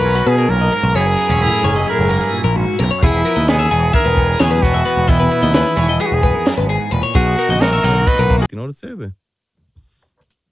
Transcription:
Already playing: picked electric bass B1, clean electric guitar F#3 D#4 F#4 A#4, trumpet B4
0.05 clean electric guitar C#4
0.15 clean electric guitar F#4
0.26 picked electric bass B2, clean electric guitar B2 B4, trumpet G#4
0.38 clean electric guitar A#4
0.49 picked electric bass B1, clean electric guitar A#2, trumpet A#4
0.61 clean electric guitar D#5
0.72 clean electric guitar G#2 A#4
0.83 picked electric bass B1
0.95 picked electric bass F#1, clean electric guitar F#2 E4 C#5, trumpet G#4
1.07 clean electric guitar A#4
1.18 clean electric guitar B3
1.29 picked electric bass E1, clean electric guitar C#4 C#5
1.41 clean electric guitar E4 A#4
1.64 picked electric bass F#1, clean electric guitar F#3 C#4 C#5
1.76 clean electric guitar D#5
1.87 clean electric guitar E4 G#4, trumpet A#4
1.99 picked electric bass F#1
2.10 clean electric guitar A#3 A#4
2.21 clean electric guitar G#4
2.33 clean electric guitar A#2
2.44 picked electric bass A#1, clean electric guitar A#4
2.55 clean electric guitar G#2 F#4
2.79 picked electric bass B1, clean electric guitar F#2 A#4
2.91 clean electric guitar C#5
3.02 picked electric bass E1, clean electric guitar B3 G#4, trumpet E4, kick, closed hi-hat
3.25 clean electric guitar B3 A#4, closed hi-hat
3.36 picked electric bass D#2, clean electric guitar D#5
3.48 clean electric guitar B3, trumpet G#4, snare, closed hi-hat
3.59 clean electric guitar E5
3.71 picked electric bass E1, clean electric guitar E3 B3 G#5, closed hi-hat
3.93 clean electric guitar G#4 E5, trumpet A#4, kick, closed hi-hat
4.05 picked electric bass E1, clean electric guitar B4
4.17 clean electric guitar B3, kick, closed hi-hat
4.28 clean electric guitar G#4
4.40 picked electric bass E2, clean electric guitar B2 C#5, trumpet G#4, snare, closed hi-hat
4.51 clean electric guitar B4
4.62 picked electric bass E1, clean electric guitar B3, trumpet F#4, kick, snare, closed hi-hat
4.74 clean electric guitar E5
4.85 clean electric guitar E2 B3 B4, closed hi-hat
4.97 picked electric bass E1
5.08 picked electric bass E1, clean electric guitar E2 B3 D#5, trumpet E4, kick, closed hi-hat
5.20 clean electric guitar B4
5.31 clean electric guitar B3, closed hi-hat
5.43 picked electric bass D#2, clean electric guitar D#5
5.54 clean electric guitar B3 B4, snare, closed hi-hat
5.76 picked electric bass E1, clean electric guitar E3 B3 C#5, closed hi-hat
5.89 clean electric guitar D#5
6.00 clean electric guitar B3 G#4, trumpet G#4, closed hi-hat
6.06 trumpet F#4
6.12 picked electric bass E1, trumpet G#4
6.23 clean electric guitar B3 B4, kick, closed hi-hat
6.35 clean electric guitar A#4
6.46 clean electric guitar F#2, snare, closed hi-hat
6.58 picked electric bass G#1, clean electric guitar B4
6.69 clean electric guitar G#2 G#4, closed hi-hat
6.92 picked electric bass E1, clean electric guitar A#2 B4, closed hi-hat
7.03 clean electric guitar C#5
7.15 picked electric bass B1, clean electric guitar B2 D#4 G#4, trumpet F#4, kick, closed hi-hat
7.38 clean electric guitar D#4 A#4, closed hi-hat
7.49 picked electric bass A#1, clean electric guitar D#5
7.61 clean electric guitar F#4, trumpet A#4, snare, closed hi-hat
7.73 clean electric guitar E5
7.82 picked electric bass B1, clean electric guitar F#3 D#4 F#5, closed hi-hat
8.07 clean electric guitar F#4 D#5, trumpet B4, kick, closed hi-hat
8.19 picked electric bass B1, clean electric guitar A#4
8.30 clean electric guitar A#3, kick, closed hi-hat
8.38 clean electric guitar F#4, trumpet G#4 A#4

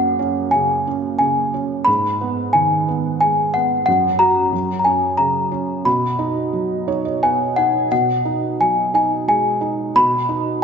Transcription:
Already playing: felt piano F#2 C#3 A#3 C#4, celesta F#5
0.19 felt piano C#4
0.51 felt piano C#3, celesta G#5
0.87 felt piano C#4
1.19 felt piano C#3, celesta G#5
1.54 felt piano C#4
1.85 felt piano G#2, celesta B5
2.21 felt piano B3
2.53 felt piano D#3, celesta G#5
2.88 felt piano B3
3.21 felt piano G#3, celesta G#5
3.54 felt piano B3, celesta F#5
3.86 felt piano F#2, celesta F#5
4.19 felt piano F#4, celesta A#5
4.53 felt piano F#2
4.79 celesta A#5
4.85 felt piano C#4, celesta G#5
5.17 felt piano C#3, celesta A#5
5.52 felt piano C#4
5.85 felt piano B2, celesta B5
6.19 felt piano D#4
6.53 felt piano F#3
6.88 felt piano D#4 C#5
7.05 felt piano D#5
7.23 felt piano B3 F#5, celesta G#5
7.56 felt piano D#4 G#5, celesta F#5
7.92 felt piano B2, celesta F#5
8.25 felt piano D#4
8.60 felt piano F#3, celesta G#5
8.94 felt piano D#4, celesta G#5
9.28 felt piano G#3, celesta G#5
9.61 felt piano D#4
9.96 felt piano B2, celesta B5
10.29 felt piano D#4

